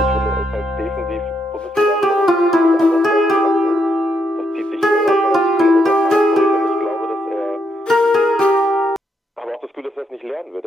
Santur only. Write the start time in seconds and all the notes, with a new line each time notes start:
Already playing: C5 F5 G5
1.77 G#4
2.03 G4
2.28 F4
2.53 E4
2.79 E4
3.04 G#4
3.30 G4
4.83 G#4
5.07 G4
5.34 F4
5.59 E4
5.85 G4
6.11 G#4
6.36 G4
7.90 A#4
8.14 G#4
8.39 G4